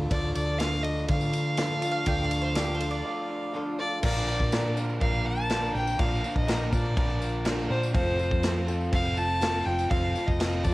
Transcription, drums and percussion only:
0.11 kick loud
0.11 ride loud
0.11 tambourine soft
0.35 ride medium
0.35 tambourine medium
0.48 tambourine soft
0.60 snare loud
0.60 ride medium
0.60 tambourine medium
0.84 ride medium
0.96 tambourine soft
1.08 kick loud
1.08 ride medium
1.08 tambourine soft
1.21 tambourine medium
1.33 ride medium
1.33 tambourine medium
1.46 tambourine soft
1.57 snare loud
1.57 ride medium
1.57 tambourine loud
1.82 ride medium
1.82 tambourine medium
2.06 kick loud
2.06 ride medium
2.06 tambourine soft
2.20 tambourine soft
2.31 ride medium
2.31 tambourine medium
2.45 tambourine soft
2.55 snare loud
2.55 ride loud
2.55 tambourine loud
2.80 ride medium
2.80 tambourine soft
2.94 tambourine soft
4.03 kick loud
4.03 crash loud
4.03 tambourine soft
4.03 crash medium
4.16 tambourine soft
4.28 tambourine medium
4.40 kick medium
4.52 snare loud
4.52 tambourine medium
4.52 crash medium
4.77 tambourine medium
4.89 tambourine soft
5.01 kick loud
5.01 crash medium
5.14 tambourine soft
5.50 snare loud
5.50 tambourine loud
5.50 crash medium
5.63 tambourine soft
5.75 tambourine soft
5.87 tambourine medium
5.99 kick loud
5.99 tambourine soft
5.99 crash medium
6.12 tambourine soft
6.24 tambourine medium
6.36 kick medium
6.48 snare loud
6.48 tambourine medium
6.48 crash medium
6.73 kick medium
6.73 tambourine medium
6.85 tambourine soft
6.97 kick loud
6.97 crash medium
7.09 tambourine soft
7.22 tambourine medium
7.45 snare loud
7.45 tambourine medium
7.45 crash medium
7.59 tambourine soft
7.71 tambourine soft
7.83 tambourine medium
7.94 kick loud
7.94 tambourine soft
7.94 crash medium
8.08 tambourine soft
8.19 tambourine medium
8.31 kick medium
8.43 snare loud
8.43 tambourine medium
8.43 crash medium
8.68 tambourine medium
8.80 tambourine soft
8.93 kick loud
8.93 crash medium
9.05 tambourine soft
9.17 tambourine medium
9.41 snare loud
9.41 tambourine medium
9.41 crash medium
9.54 tambourine soft
9.67 tambourine soft
9.79 tambourine medium
9.91 kick loud
9.91 tambourine soft
9.91 crash medium
10.03 tambourine soft
10.15 tambourine medium
10.28 kick medium
10.28 tambourine soft
10.40 snare loud
10.40 tambourine medium
10.40 crash medium
10.53 tambourine soft
10.64 kick medium
10.64 tambourine medium

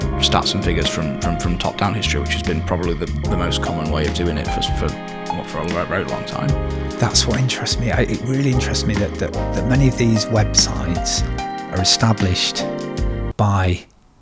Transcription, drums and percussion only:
0.01 kick loud
0.01 closed hi-hat medium
0.42 closed hi-hat medium
0.62 kick medium
0.62 closed hi-hat soft
0.82 finger snap loud
0.82 snare loud
0.82 closed hi-hat medium
1.02 closed hi-hat soft
1.22 kick medium
1.22 closed hi-hat medium
1.43 kick loud
1.43 snare soft
1.43 closed hi-hat soft
1.64 closed hi-hat medium
1.84 closed hi-hat soft
2.02 closed hi-hat medium
2.26 closed hi-hat medium
2.44 finger snap loud
2.44 snare loud
2.44 closed hi-hat medium
2.83 kick medium
2.83 snare soft
2.83 closed hi-hat medium
3.07 closed hi-hat soft
3.25 kick loud
3.25 closed hi-hat medium
3.66 closed hi-hat medium
3.85 closed hi-hat medium
4.04 finger snap medium
4.04 snare loud
4.04 closed hi-hat medium
4.26 closed hi-hat soft
4.45 kick medium
4.45 closed hi-hat medium
4.67 kick medium
4.67 snare soft
4.67 closed hi-hat soft
4.88 closed hi-hat medium
5.08 closed hi-hat soft
5.26 closed hi-hat medium
5.50 closed hi-hat medium
5.68 finger snap loud
5.68 snare loud
5.68 closed hi-hat medium
6.08 snare soft
6.08 closed hi-hat medium
6.32 closed hi-hat soft
6.49 kick loud
6.49 closed hi-hat medium
6.70 closed hi-hat soft
6.91 closed hi-hat medium
7.10 closed hi-hat soft
7.31 finger snap loud
7.31 snare loud
7.31 closed hi-hat medium
7.51 closed hi-hat soft
7.71 kick medium
7.71 closed hi-hat medium
7.93 kick loud
7.93 closed hi-hat soft
8.14 closed hi-hat medium
8.34 closed hi-hat soft
8.52 closed hi-hat medium
8.76 closed hi-hat medium
8.94 finger snap medium
8.94 snare loud
8.94 closed hi-hat medium
9.15 closed hi-hat soft
9.34 snare soft
9.34 closed hi-hat medium
9.57 closed hi-hat soft
9.75 kick loud
9.75 closed hi-hat medium
10.16 closed hi-hat medium
10.36 closed hi-hat soft
10.55 finger snap medium
10.55 snare loud
10.55 closed hi-hat medium
10.76 closed hi-hat soft
10.95 kick medium
10.95 closed hi-hat medium
11.17 kick medium
11.17 snare soft
11.17 closed hi-hat soft
11.38 closed hi-hat medium
11.58 closed hi-hat soft
11.77 closed hi-hat medium
12.00 closed hi-hat medium
12.18 finger snap medium
12.18 snare loud
12.18 closed hi-hat medium
12.57 snare soft
12.57 closed hi-hat medium
12.81 closed hi-hat soft
12.97 kick loud
12.97 closed hi-hat medium

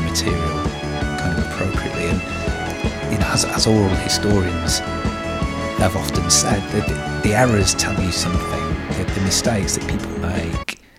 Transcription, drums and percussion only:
0.10 open hi-hat medium
0.28 kick loud
0.28 open hi-hat medium
0.47 open hi-hat medium
0.64 kick loud
0.64 snare loud
0.64 open hi-hat medium
0.83 open hi-hat medium
0.94 snare soft
1.01 kick loud
1.01 open hi-hat medium
1.19 open hi-hat medium
1.37 kick loud
1.37 snare loud
1.37 open hi-hat medium
1.56 open hi-hat medium
1.74 kick loud
1.74 open hi-hat medium
1.93 open hi-hat medium
2.11 kick loud
2.11 snare loud
2.11 open hi-hat medium
2.29 open hi-hat medium
2.40 snare soft
2.47 kick loud
2.47 open hi-hat medium
2.66 open hi-hat medium
2.84 kick loud
2.84 snare loud
2.84 open hi-hat medium
3.03 open hi-hat medium
3.21 kick loud
3.21 crash loud
3.39 open hi-hat medium
3.57 kick loud
3.57 snare loud
3.57 open hi-hat medium
3.75 open hi-hat medium
3.86 snare soft
3.94 kick loud
3.94 open hi-hat medium
4.13 open hi-hat medium
4.30 kick loud
4.30 snare loud
4.30 open hi-hat medium
4.49 open hi-hat medium
4.68 kick loud
4.68 open hi-hat medium
4.86 open hi-hat medium
5.05 kick loud
5.05 snare loud
5.05 open hi-hat medium
5.24 open hi-hat medium
5.42 kick loud
5.42 open hi-hat medium
5.61 open hi-hat medium
5.78 kick loud
5.78 snare loud
5.78 open hi-hat medium
5.98 open hi-hat medium
6.15 kick loud
6.15 open hi-hat medium
6.33 open hi-hat medium
6.50 kick loud
6.50 snare loud
6.50 open hi-hat medium
6.69 open hi-hat medium
6.79 snare soft
6.87 kick loud
6.87 open hi-hat medium
7.06 open hi-hat medium
7.24 kick loud
7.24 snare loud
7.24 open hi-hat medium
7.42 open hi-hat medium
7.60 kick loud
7.60 open hi-hat medium
7.79 open hi-hat medium
7.97 kick loud
7.97 snare loud
7.97 open hi-hat medium
8.16 open hi-hat medium
8.26 snare soft
8.34 kick loud
8.34 open hi-hat medium
8.53 open hi-hat medium
8.71 kick loud
8.90 snare medium
9.08 kick loud
9.08 crash loud
9.18 snare soft
9.26 closed hi-hat medium
9.44 snare loud
9.44 closed hi-hat medium
9.63 kick medium
9.63 closed hi-hat medium
9.81 closed hi-hat medium
9.90 kick medium
9.99 closed hi-hat medium
10.16 high tom medium
10.36 snare medium
10.53 kick loud
10.53 closed hi-hat medium

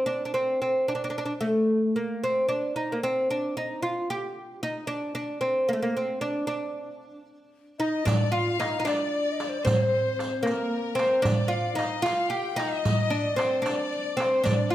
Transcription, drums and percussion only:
8.07 riq medium
8.07 darbuka dum loud
8.60 riq soft
8.60 darbuka tek medium
8.87 riq medium
8.87 darbuka tek medium
9.40 riq soft
9.40 darbuka tek medium
9.67 riq medium
9.67 darbuka dum loud
10.19 riq soft
10.19 darbuka tek medium
10.46 riq soft
10.46 darbuka tek medium
10.99 riq soft
10.99 darbuka tek medium
11.25 riq medium
11.25 darbuka dum medium
11.79 riq soft
11.79 darbuka tek medium
12.06 riq medium
12.06 darbuka tek medium
12.59 riq soft
12.59 darbuka tek medium
12.85 riq medium
12.85 darbuka dum medium
13.12 riq soft
13.38 riq soft
13.38 darbuka tek medium
13.66 riq medium
13.66 darbuka tek medium
13.92 riq soft
13.92 darbuka ka soft
14.18 riq soft
14.18 darbuka tek medium
14.45 riq medium
14.45 darbuka dum medium

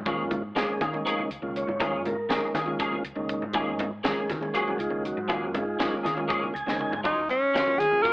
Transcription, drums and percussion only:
0.06 kick loud
0.06 closed hi-hat medium
0.06 muted conga medium
0.31 kick medium
0.31 closed hi-hat medium
0.31 low conga medium
0.43 low conga soft
0.56 snare medium
0.56 closed hi-hat medium
0.56 high conga loud
0.81 kick medium
0.81 closed hi-hat medium
0.81 low conga medium
0.94 muted conga medium
1.07 closed hi-hat medium
1.19 high conga medium
1.19 low conga medium
1.31 closed hi-hat medium
1.56 closed hi-hat medium
1.68 high conga medium
1.68 low conga medium
1.80 kick loud
1.80 closed hi-hat medium
1.80 muted conga loud
2.05 closed hi-hat medium
2.05 low conga medium
2.18 low conga soft
2.30 snare loud
2.30 closed hi-hat medium
2.30 high conga loud
2.55 snare soft
2.55 closed hi-hat medium
2.55 low conga medium
2.68 muted conga medium
2.80 kick loud
2.80 closed hi-hat medium
2.92 low conga medium
3.05 closed hi-hat medium
3.29 kick medium
3.29 closed hi-hat medium
3.42 high conga medium
3.42 low conga medium
3.53 kick loud
3.53 closed hi-hat medium
3.53 muted conga medium
3.79 kick medium
3.79 closed hi-hat medium
3.79 low conga medium
3.92 low conga soft
4.04 snare loud
4.04 closed hi-hat medium
4.04 high conga loud
4.30 kick medium
4.30 snare soft
4.30 closed hi-hat medium
4.30 low conga loud
4.43 muted conga medium
4.55 closed hi-hat medium
4.68 high conga medium
4.68 low conga medium
4.80 closed hi-hat medium
5.05 closed hi-hat medium
5.17 high conga medium
5.30 kick loud
5.30 closed hi-hat medium
5.30 muted conga loud
5.30 low conga soft
5.54 closed hi-hat medium
5.54 low conga loud
5.80 snare loud
5.80 closed hi-hat medium
5.80 high conga loud
6.05 snare soft
6.05 closed hi-hat medium
6.05 low conga medium
6.18 muted conga medium
6.30 kick loud
6.30 closed hi-hat medium
6.43 high conga medium
6.43 low conga medium
6.56 closed hi-hat medium
6.68 snare medium
6.81 mid tom medium
6.81 low conga soft
6.93 floor tom loud
6.93 high conga medium
6.93 low conga medium
7.05 kick medium
7.05 closed hi-hat medium
7.05 muted conga medium
7.17 low conga soft
7.29 closed hi-hat medium
7.29 high conga medium
7.56 snare loud
7.56 closed hi-hat medium
7.67 low conga medium
7.80 closed hi-hat medium
7.80 low conga soft
7.93 muted conga medium
8.05 kick medium
8.05 closed hi-hat medium

